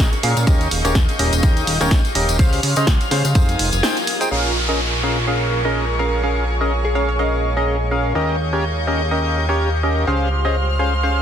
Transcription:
Already playing: ambient pad C#4 G#4 F5, string section A#4 G5 C#6
0.00 analog synth bass A#1, tambourine
0.13 closed hi-hat, tambourine
0.23 analog synth bass A#2, synth stab C#4 G#4 A#4 F5, open hi-hat
0.37 analog synth bass A#2, closed hi-hat, tambourine
0.47 analog synth bass D#2, synth stab C#4 G4 A#4 D#5, ambient pad G4, string section D#5 G6, kick, closed hi-hat, tambourine
0.61 closed hi-hat, tambourine
0.71 analog synth bass D#1, open hi-hat
0.85 analog synth bass D#1, synth stab C#4 G4 A#4 C#5, closed hi-hat, tambourine
0.95 analog synth bass D#2, kick, snare, closed hi-hat, tambourine
1.09 closed hi-hat, tambourine
1.19 analog synth bass D#1, synth stab C#4 G4 A#4 D#5, open hi-hat
1.33 analog synth bass D#1, closed hi-hat, tambourine
1.43 analog synth bass D#2, synth stab C#4 G4 A#4 D#5, kick, closed hi-hat, tambourine
1.57 closed hi-hat, tambourine
1.67 analog synth bass D#1, open hi-hat
1.81 analog synth bass D#1, synth stab C#4 G4 A#4 C#5, snare, closed hi-hat, tambourine
1.91 analog synth bass D#2, kick, snare, closed hi-hat, tambourine
2.05 closed hi-hat, tambourine
2.15 analog synth bass D#1, synth stab C#4 G4 A#4 D#5, open hi-hat
2.29 analog synth bass D#1, closed hi-hat, tambourine
2.39 analog synth bass C#2, synth stab C#4 G#4 C5 F5, ambient pad F4, string section C#5 C6 F6, kick, closed hi-hat, tambourine
2.53 open hi-hat, tambourine
2.63 analog synth bass C#3, open hi-hat
2.76 analog synth bass C#3, synth stab C#4 G#4 C5 D#5, closed hi-hat, tambourine
2.83 ambient pad A#4 D#5
2.87 analog synth bass C#2, kick, snare, closed hi-hat, tambourine
3.01 closed hi-hat, tambourine
3.11 analog synth bass C#3, synth stab C#4 G#4 C5 F5, snare, open hi-hat
3.25 analog synth bass C#3, closed hi-hat, tambourine
3.35 analog synth bass F2, synth stab D#4 G#4 C5 F5, string section F5 D#6 G#6, kick, closed hi-hat, tambourine
3.49 closed hi-hat, tambourine
3.59 analog synth bass F1, open hi-hat
3.72 analog synth bass F1, closed hi-hat, tambourine
3.83 synth stab D#4 G#4 C5 G5, snare, closed hi-hat, tambourine
3.97 closed hi-hat, tambourine
4.07 open hi-hat
4.21 synth stab D#4 G#4 C5 G5, closed hi-hat, tambourine
4.31 analog synth bass A#1, synth stab C#4 G#4 A#4 F5, ambient pad G#4, string section A#4 G#5 C#6, downlifter
4.54 ambient pad C#5
4.69 synth stab C#4 G#4 A#4 D#5
4.80 ambient pad F5
5.03 synth stab C#4 G#4 A#4 F5
5.27 synth stab C#4 G#4 A#4 F5
5.65 synth stab C#4 G#4 A#4 D#5
5.99 synth stab C#4 G#4 A#4 F5, synth pluck A#4
6.23 synth stab C#4 G#4 A#4 F5
6.61 synth stab C#4 G#4 A#4 D#5
6.85 synth pluck G#4
6.95 synth stab C#4 G#4 A#4 F5, synth pluck C#5
7.09 synth pluck C#5
7.19 synth stab C#4 G#4 A#4 F5, synth pluck D#5
7.57 synth stab C#4 G#4 A#4 D#5
7.91 synth stab C#4 G#4 A#4 F5
8.15 analog synth bass D#2, synth stab C#4 G4 A#4 D#5, ambient pad G4, string section D#5 C#6 G6
8.53 synth stab C#4 G4 A#4 C#5
8.87 synth stab C#4 G4 A#4 D#5
9.11 synth stab C#4 G4 A#4 D#5
9.49 synth stab C#4 G4 A#4 C#5
9.83 synth stab C#4 G4 A#4 D#5
10.07 analog synth bass C#2, synth stab C#4 G#4 C5 F5, ambient pad G#4, string section C5 C6 F6
10.33 ambient pad C#4
10.45 synth stab C#4 G#4 C5 D#5
10.79 synth stab C#4 G#4 C5 F5
11.03 synth stab C#4 G#4 C5 F5

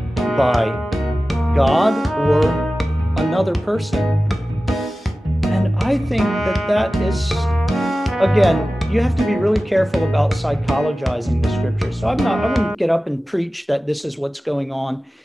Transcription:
Already playing: fingered electric bass A#1
0.16 tonewheel organ F#3 A#3 D#4, trombone G#3, clean electric guitar A#3 D#4 F#4, grand piano D#4 F#4 A#4 D#5, kick, closed hi-hat
0.36 tonewheel organ D#2 A#2
0.54 kick
0.74 tonewheel organ D#2 A#2, muted clean electric guitar stroke
0.92 fingered electric bass C#2, tonewheel organ F#3 A#3 D#4, clean electric guitar A#3 D#4 F#4, grand piano D#4 F#4 A#4 D#5, kick, closed hi-hat
1.12 tonewheel organ D#2 A#2, grand piano A#4 D#5
1.30 fingered electric bass D#2, trombone A#3, kick, cross-stick
1.49 tonewheel organ D#2 A#2
1.66 tonewheel organ F#3 A#3 D#4, clean electric guitar A#3 D#4 F#4, trombone C#4, grand piano D#4 F#4 A#4 D#5, kick, open hi-hat
1.87 grand piano A#4 D#5
2.05 trombone D#4, kick, hi-hat pedal
2.25 fingered electric bass G#1, tonewheel organ G#2 D#3
2.42 fingered electric bass B1, tonewheel organ G#3 B3 D#4, clean electric guitar B3 D#4 G#4, grand piano D#4 G#4 B4 D#5, kick, closed hi-hat
2.80 fingered electric bass D#2, kick, cross-stick
2.99 tonewheel organ G#2 D#3
3.17 tonewheel organ G#3 B3 D#4, clean electric guitar B3 D#4 G#4, grand piano D#4 G#4 B4 D#5, kick, closed hi-hat
3.37 tonewheel organ G#2 D#3
3.55 kick
3.75 tonewheel organ G#2 D#3
3.92 fingered electric bass G#1, tonewheel organ G#3 B3 D#4, clean electric guitar B3 D#4 G#4, grand piano D#4 G#4 B4 D#5, kick, closed hi-hat
4.12 tonewheel organ G#2 D#3, grand piano B4 D#5
4.31 fingered electric bass A#1, kick, cross-stick
4.50 tonewheel organ G#2 D#3
4.67 tonewheel organ G#3 B3 D#4, clean electric guitar B3 D#4 G#4, grand piano D#4 G#4 B4 D#5, kick, cross-stick, open hi-hat
5.06 kick, hi-hat pedal
5.25 tonewheel organ D#2 A#2, fingered electric bass D#2
5.42 fingered electric bass G#1, tonewheel organ F#3 A#3 D#4, clean electric guitar F#3 A#3 D#4, grand piano D#4 F#4 A#4 D#5, kick, closed hi-hat
5.81 fingered electric bass A#1, kick, cross-stick
6.00 tonewheel organ D#2 A#2
6.18 tonewheel organ F#3 A#3 D#4, clean electric guitar F#3 A#3 D#4, trombone G#3, grand piano D#4 F#4 A#4 D#5, kick, closed hi-hat
6.38 tonewheel organ D#2 A#2
6.56 kick
6.75 tonewheel organ D#2 A#2, muted clean electric guitar stroke
6.93 fingered electric bass C#2, tonewheel organ F#3 A#3 D#4, clean electric guitar F#3 A#3 D#4, grand piano D#4 F#4 A#4 D#5, kick, closed hi-hat
7.13 tonewheel organ D#2 A#2, grand piano A#4 D#5
7.31 fingered electric bass D#2, trombone A#3, kick, cross-stick
7.51 tonewheel organ D#2 A#2
7.68 tonewheel organ F#3 A#3 D#4, clean electric guitar F#3 A#3 D#4, trombone C#4, grand piano D#4 F#4 A#4 D#5, kick, cross-stick, open hi-hat
8.06 trombone B3, kick, hi-hat pedal
8.26 fingered electric bass G#1, tonewheel organ G#2 D#3
8.43 fingered electric bass B1, tonewheel organ G#3 B3 D#4, clean electric guitar B3 D#4 G#4, grand piano D#4 G#4 B4 D#5, kick, closed hi-hat
8.81 fingered electric bass D#2, kick, cross-stick
9.01 tonewheel organ G#2 D#3
9.18 tonewheel organ G#3 B3 D#4, clean electric guitar B3 D#4 G#4, grand piano D#4 G#4 B4 D#5, kick, closed hi-hat
9.39 tonewheel organ G#2 D#3
9.56 kick
9.76 tonewheel organ G#2 D#3, muted clean electric guitar stroke
9.93 fingered electric bass G#1, tonewheel organ G#3 B3 D#4, clean electric guitar B3 D#4 G#4, grand piano D#4 G#4 B4 D#5, kick, closed hi-hat
10.13 tonewheel organ G#2 D#3, grand piano B4 D#5
10.31 fingered electric bass A#1, kick, cross-stick
10.51 tonewheel organ G#2 D#3
10.68 tonewheel organ G#3 B3 D#4, clean electric guitar B3 D#4 G#4, grand piano D#4 G#4 B4 D#5, kick, closed hi-hat
11.06 kick
11.26 tonewheel organ D#2 A#2, fingered electric bass D#2
11.43 clean electric guitar F#3 A#3 D#4, tonewheel organ F#3 A#3 D#4, grand piano D#4 F#4 A#4 D#5, kick, closed hi-hat
11.81 fingered electric bass A#1, kick, cross-stick
12.01 tonewheel organ D#2 A#2
12.18 tonewheel organ F#3 A#3 D#4, clean electric guitar F#3 A#3 D#4, trombone G#3, grand piano D#4 F#4 A#4 D#5, kick, cross-stick, closed hi-hat
12.38 tonewheel organ D#2 A#2
12.56 kick

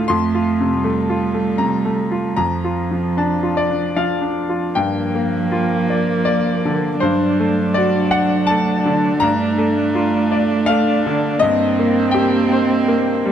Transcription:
Already playing: grand piano F4
0.08 grand piano F2 C6, cello A3
0.35 grand piano F4
0.60 grand piano C3
0.81 cello G3, grand piano A3
1.10 grand piano F4
1.34 grand piano A3
1.58 grand piano C3 A#5
1.85 grand piano A3
2.11 grand piano F4
2.36 grand piano F2 A#5, cello F3
2.64 grand piano F4
2.91 grand piano F3
3.17 grand piano D4 A5
3.43 grand piano F4
3.57 grand piano D5
3.70 grand piano D4
3.96 grand piano F3 F5
4.21 grand piano D4
4.49 grand piano F4
4.75 grand piano G2 G5, cello F3, viola A#3
5.15 grand piano A#3
5.52 grand piano F4
5.90 grand piano D5
6.25 grand piano A#3 D5
6.65 grand piano D3
7.00 grand piano G2 C5, cello F#3, viola D4
7.40 grand piano A3
7.74 grand piano F#4 D5
8.11 grand piano D5 F#5
8.47 grand piano A3 A5
8.86 grand piano D3
9.20 grand piano G2 A#5, cello A3
9.58 grand piano A3
9.95 grand piano F4
10.32 grand piano D5
10.66 grand piano A3 F5
11.06 grand piano D3
11.39 grand piano G2 D#5, cello A#3, viola C4
11.79 grand piano A#3
12.11 grand piano G4 G5
12.52 grand piano C5
12.88 grand piano A#3
13.26 grand piano G3

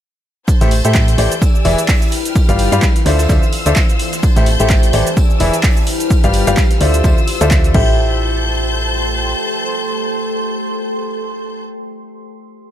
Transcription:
0.48 string section C5 A5 G6, kick, tambourine, shaker
0.61 fm bass A1, grand piano A3 E4 G4 A4 C5 E5, snare, closed hi-hat, shaker
0.71 open hi-hat, tambourine
0.85 fm bass A2, grand piano A3 E4 G4 A4 C5 E5, closed hi-hat, shaker
0.94 kick, snare, clap, tambourine, shaker
1.08 snare, closed hi-hat, shaker
1.18 fm bass A1, grand piano E3 E4 G4 A4 C5 D5, open hi-hat, tambourine
1.32 closed hi-hat, shaker
1.42 string section D5 G#5 E6, kick, tambourine, shaker
1.55 shaker
1.65 fm bass E1, grand piano E3 E4 G#4 B4 D5 E5, snare, open hi-hat, tambourine
1.78 closed hi-hat, shaker
1.88 kick, snare, clap, open hi-hat, shaker
2.02 closed hi-hat, shaker
2.12 string section B4 G5 F6, open hi-hat, tambourine
2.25 closed hi-hat, shaker
2.35 kick, tambourine, shaker
2.49 fm bass G1, grand piano G3 F4 G4 B4 D5 F5, closed hi-hat, shaker
2.59 open hi-hat, tambourine
2.72 fm bass G2, grand piano G3 F4 G4 B4 D5 F5, closed hi-hat, shaker
2.82 kick, snare, clap, tambourine, shaker
2.96 snare, closed hi-hat, shaker
3.06 fm bass D2, grand piano D3 F4 A4 C5 D5 E5, ambient pad E3, string section C5 F5 E6, snare, open hi-hat, tambourine
3.19 snare, closed hi-hat, tambourine, shaker
3.29 fm bass D2, grand piano D3 F4 A4 C5 D5 E5, kick, snare, tambourine, shaker
3.35 ambient pad C5
3.43 shaker
3.53 open hi-hat, tambourine
3.66 fm bass D2, grand piano D3 F4 A4 C5 D5 E5, closed hi-hat, shaker
3.76 kick, snare, clap, tambourine, shaker
3.89 closed hi-hat, shaker
3.99 open hi-hat, tambourine
4.13 snare, closed hi-hat, shaker
4.23 string section A5 G6, kick, tambourine, shaker
4.36 fm bass A1, grand piano A3 E4 G4 A4 C5 E5, snare, closed hi-hat, shaker
4.46 open hi-hat, tambourine
4.60 fm bass A1, grand piano A3 E4 G4 A4 C5 E5, closed hi-hat, shaker
4.70 kick, snare, clap, tambourine, shaker
4.83 snare, closed hi-hat, shaker
4.93 fm bass A1, grand piano E3 E4 G4 A4 C5 D5, open hi-hat, tambourine
5.07 closed hi-hat, shaker
5.17 string section D5 G#5 E6, kick, tambourine, shaker
5.30 shaker
5.40 fm bass E1, grand piano E3 E4 G#4 B4 D5 E5, snare, open hi-hat, tambourine
5.53 closed hi-hat, shaker
5.63 kick, snare, clap, open hi-hat, shaker
5.77 closed hi-hat, shaker
5.87 ambient pad G4, string section B4 G5 F6, open hi-hat, tambourine
6.00 closed hi-hat, shaker
6.10 kick, tambourine, shaker
6.24 fm bass G1, grand piano G3 F4 G4 B4 D5 F5, closed hi-hat, shaker
6.33 open hi-hat, tambourine
6.47 fm bass G1, grand piano G3 F4 G4 B4 D5 F5, closed hi-hat, shaker
6.57 kick, snare, clap, tambourine, shaker
6.71 snare, closed hi-hat, shaker
6.80 fm bass D2, grand piano D3 F4 A4 C5 D5 E5, string section F4 C5 E6, open hi-hat, tambourine
6.94 closed hi-hat, shaker
7.04 fm bass D2, grand piano D3 F4 A4 C5 D5 E5, kick, tambourine, shaker
7.18 shaker
7.28 open hi-hat, tambourine
7.41 fm bass D2, grand piano D3 F4 A4 C5 D5 E5, closed hi-hat, shaker
7.51 kick, snare, clap, tambourine, shaker
7.64 closed hi-hat, shaker
7.74 fm bass A1, grand piano E4 G4 A4 C5 E5, ambient pad A4, string section C5 A5 G6, kick, crash
7.83 ambient pad G5
8.13 ambient pad C6

